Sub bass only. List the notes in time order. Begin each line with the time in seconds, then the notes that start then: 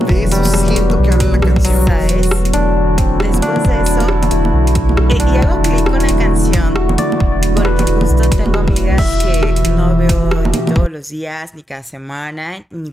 0.09 E1
0.76 E1
0.98 B1
1.42 B1
1.87 E1
2.54 E1
3.65 E1
4.31 E1
4.53 B1
4.98 B1
5.42 E1
6.09 E1
7.20 E1
7.87 E1
8.09 B1
8.31 E1
8.90 B1
8.98 E1
9.65 E1
10.76 E1